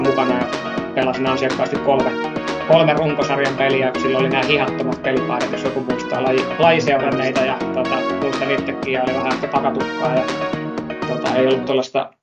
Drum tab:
HH |x-xxx-x-x-x-x-x-|x-xxx-x-x-x-x-x-|x-xxx-xxx-x-x-o-|x-xxx-x-x-x-x-x-|
CP |----x-------x---|----x-------x---|----x-------x---|----x-------x---|
SD |----o-------o---|----o-------o---|----o-------o---|----o-------o---|
BD |---o--o-o-o---o-|o--o--o-o-o-----|---o--o-o-o---o-|o--o--o-o-o-----|

HH |x-xxx-x-x-x-x-x-|x-xxx-x-x-x-x-x-|
CP |----x-------x---|----x-------x---|
SD |----o-------o---|----o-------o---|
BD |---o--o-o-o---o-|o--o--o-o-o-----|